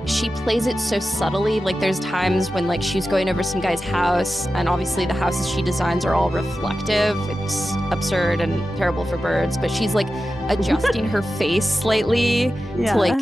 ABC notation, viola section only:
X:1
M:4/4
L:1/8
Q:1/4=110
K:C
V:1 name="Viola section"
[A,D] [A,D] [A,D] [A,D] [A,D] [A,D] [A,D] [A,D] | [G,D] [G,D] [G,D] [G,D] [G,D] [G,D] [G,D] [G,D] | z [G,E]2 [G,E]2 [G,E]2 [G,E] | [G,D] [G,D]2 [G,D]2 [G,D]2 [G,D] |
z [G,E]2 [G,E]2 [G,E]2 [G,E] | [G,D] [G,D]2 [G,D] [G,D] [G,D] G, A, |]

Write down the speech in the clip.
she plays it so subtly. Like there's times when like she's going over some guy's house and obviously the houses she designs are all reflective. It's absurd and terrible for birds, but she's like adjusting her face slightly Yeah. to like